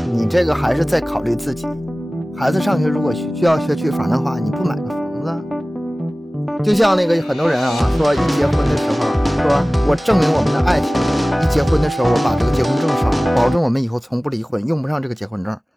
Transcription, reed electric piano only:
X:1
M:4/4
L:1/16
Q:"Swing 16ths" 1/4=124
K:Em
V:1 name="Reed electric piano"
z E, z2 D, D D, B, D4 z D z B,- | B, E, z2 D, D D, B, D4 z D z B,- | B, E, z2 D, D D, B, D4 z D z B,- | B, E, z2 D, D D, B, D4 z D z B, |
z E, z2 D, D D, B, D4 z D z B,- | B, E, z2 D, D D, B, D4 z D z B,- | B, E, z2 D, D D, B, D4 z D z B, |]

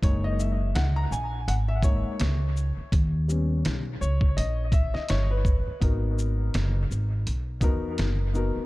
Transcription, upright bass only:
X:1
M:4/4
L:1/16
Q:"Swing 16ths" 1/4=83
K:G#m
V:1 name="Upright bass" clef=bass
F,,,4 C,,2 A,,,2 G,,,3 z C,,3 z | D,,4 B,,,2 C,,2 A,,,3 z =G,,,3 z | G,,,4 F,,,2 G,,,2 B,,,2 E,,2 F,,,3 z |]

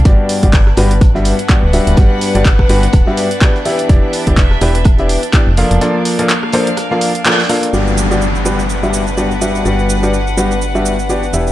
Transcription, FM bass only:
X:1
M:4/4
L:1/16
Q:"Swing 16ths" 1/4=125
K:G
V:1 name="FM bass" clef=bass
G,,, z2 G,,,3 G,,,4- G,,, z2 D,,, z D,,, | G,,, z2 G,,,3 G,,, z D,,, z6 z | E,,, z2 E,,,3 E,,,4- E,,, z2 =F,,, z F,,, | z16 |
G,,,16 | G,,,12- G,,,2 E,,,2 |]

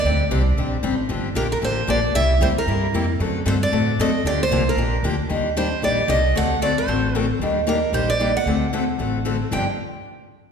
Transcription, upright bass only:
X:1
M:4/4
L:1/8
Q:"Swing" 1/4=228
K:Gm
V:1 name="Upright bass" clef=bass
D,,2 C,,2 B,,,2 A,,,2 | G,,,2 B,,,2 A,,,2 B,,,2 | C,,2 D,, z G,,2 F,,2 | ^F,,2 G,,2 A,,2 F,,2 |
D,,2 C,,2 B,,,2 D,,2 | E,,4 B,,,2 C,,2 | D,,4 A,,,4 | E,,4 B,,,4 |
D,,4 A,,,4 | G,,, z6 z |]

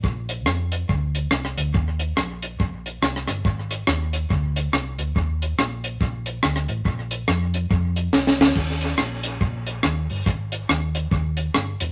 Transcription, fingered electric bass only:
X:1
M:4/4
L:1/8
Q:"Swing" 1/4=141
K:Eb
V:1 name="Fingered electric bass" clef=bass
B,,,2 F,,2 D,,2 C,, D,, | E,,2 B,,,2 B,,,2 C,, G,,, | A,,,2 E,,2 D,,2 C,, D,, | E,,2 B,,,2 B,,,2 D,, =A,,, |
B,,,2 F,,2 F,,2 C,, D,, | E,,2 B,,,2 B,,,2 E,, G,,, | A,,,2 E,,2 E,,2 G,,, _F,,, |]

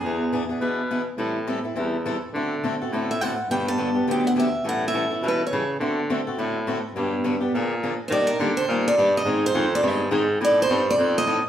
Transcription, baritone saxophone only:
X:1
M:4/4
L:1/8
Q:"Swing" 1/4=208
K:G
V:1 name="Baritone saxophone" clef=bass
E,,4 B,,4 | A,,4 E,,4 | D,4 A,,4 | G,,4 D,,4 |
A,,4 B,,2 ^C,2 | D,4 A,,4 | G,,4 _B,,4 | [K:Eb] E,2 D,2 B,,2 G,,2 |
A,,2 F,,2 G,,2 A,,2 | =A,,2 G,,2 F,,2 A,, z |]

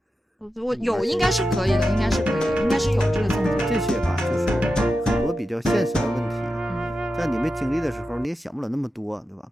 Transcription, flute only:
X:1
M:4/4
L:1/8
Q:1/4=204
K:Bb
V:1 name="Flute"
z8 | A2 z G F2 F _D- | _D4 z2 E2 | A2 F2 F4 |
F z F z3 F z | F8- | F8 |]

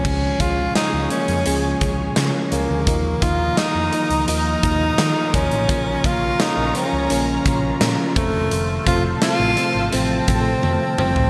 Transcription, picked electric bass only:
X:1
M:4/4
L:1/16
Q:1/4=85
K:Db
V:1 name="Picked electric bass" clef=bass
D,,2 D,,2 z D,, z F,, D,,2 D,,2 D, z D,, =D,, | E,,2 E,,2 z F,, z D,, E,,2 E,,2 E, z E,, =A,,, | B,,,2 B,,,2 z B,,, z D,, B,,,2 B,,,2 B,, z F,,, =E,,, | F,,,2 F,,,2 z =A,,, z _A,,, =A,,,2 A,,,2 F,, z F,,, A,,, |]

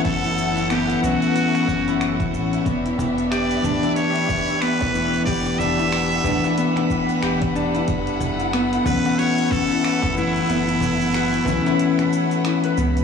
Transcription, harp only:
X:1
M:4/4
L:1/16
Q:"Swing 16ths" 1/4=92
K:F#phr
V:1 name="Harp"
E3 E B, E E z F z C E4 E | B, E E z G z D E4 E B, E E z | G z D E4 E B, E E z G z D E | z3 E B, E E z F z C E4 E |
B, E E z F z C E4 z E B B, z |]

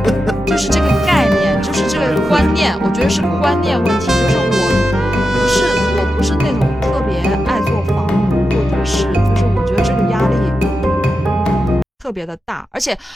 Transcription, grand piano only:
X:1
M:4/4
L:1/8
Q:1/4=142
K:Gphr
V:1 name="Grand piano"
[C,Cc] [G,G]2 [C,Cc] [G,G] [G,G]2 [G,GB]- | [G,GB] [E,Ee]2 [G,GB]2 [G,GB]2 [F,Ff] | [F,Ff] [=A,=Ac]2 [F,Ff] [A,Ac] [A,Ac]2 [D,DG]- | [D,DG] [=B,,=B,=B]2 [D,DG]2 [D,DG]2 [C,Cc] |
[K:Cm] [C,Cc]2 [G,Gg] [Ccc']2 [A,Aa]2 [E,e]- | [E,e] [C,Cc]2 [F,Ff]2 [=B,=B=b] [F,Ff]2 | [C,Cc]2 [G,Gg] [Ccc']2 [A,Aa]2 [E,e] |]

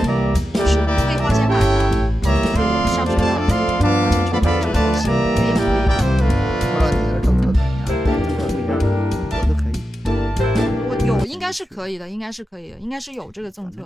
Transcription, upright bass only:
X:1
M:4/4
L:1/8
Q:"Swing" 1/4=192
K:C
V:1 name="Upright bass" clef=bass
C,,2 E,,2 D,,2 C,,2 | A,,,2 G,,,2 A,,,2 ^C,, z | D,,2 E,,2 F,,2 A,, z | G,,2 F,,2 E,,2 D,,2 |
C,, z _B,,,2 A,,,2 C,,2 | G,,, z B,,,2 A,,,2 B,,,2 | [K:Cmix] C,,2 D,,2 E,,2 F,,2 | G,,2 (3E,, C,, B,,, D,,2 B,,,2 |
G,,,2 A,,,2 B,,,2 C,,2 |]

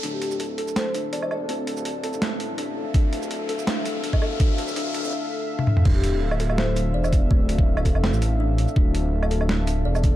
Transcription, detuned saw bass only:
X:1
M:4/4
L:1/16
Q:"Swing 16ths" 1/4=165
K:Dm
V:1 name="Detuned saw bass" clef=bass
D,,,12 E,,,4 | D,,,6- D,,, F,,,2 A,,,6 z | D,,,12 E,,,4 | D,,,6- D,,, F,,, z8 |
D,,,12 E,,,4 | D,,,6- D,,, F,,,2 A,,,6 z | D,,,12 E,,,4 |]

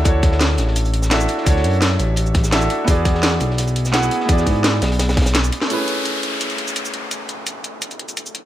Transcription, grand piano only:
X:1
M:4/4
L:1/8
Q:1/4=170
K:A
V:1 name="Grand piano"
[DEFAc]6 [DEFAe]2 | [DEFAc]6 [DEFAe]2 | [B,EFGd]6 [B,EFGf]2 | [B,EFGd]6 z2 |
[A,CEGB]8- | [A,CEGB]8 |]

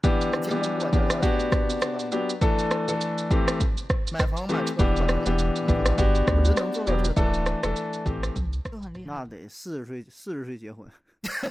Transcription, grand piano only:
X:1
M:4/4
L:1/16
Q:"Swing 16ths" 1/4=101
K:Em
V:1 name="Grand piano"
[E,B,DG]3 [E,B,DG]3 [E,B,DG]2 [B,DFG]6 [F,B,DG] z | [E,A,DA]3 [E,A,DA]3 [E,A,CG]2 z6 [E,A,CG] z | [E,B,DG]3 [E,B,DG]3 [E,B,DG]2 [B,DFG]6 [F,B,DG] z | [E,A,DA]3 [E,A,DA]3 [E,A,CG]2 z6 [E,A,CG] z |]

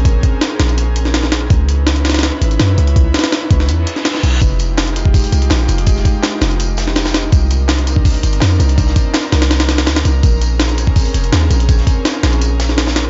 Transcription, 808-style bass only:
X:1
M:4/4
L:1/8
Q:1/4=165
K:Fm
V:1 name="808-style bass" clef=bass
B,,, z2 B,,,4- B,,, | D,,4 z A,,, _G,, D,,- | D,, z2 D,, _F,, z2 _C,, | F,,,4 z C,, B,,, F,,,- |
F,,, z2 F,,,4- F,,, | C,,4 z G,,, F,, C,,- | C,, z2 C,,3 =D,, C,, | B,,,4 z F,,, E,, B,,,- |
B,,, z2 B,,,4- B,,, |]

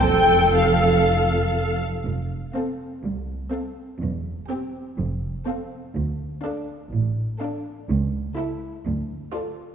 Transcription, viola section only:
X:1
M:4/4
L:1/8
Q:1/4=124
K:F
V:1 name="Viola section"
A6- A z | z2 C2 z2 C2 | z2 C2 z2 C2 | z2 D2 z2 D2 |
z2 E2 z2 F2 |]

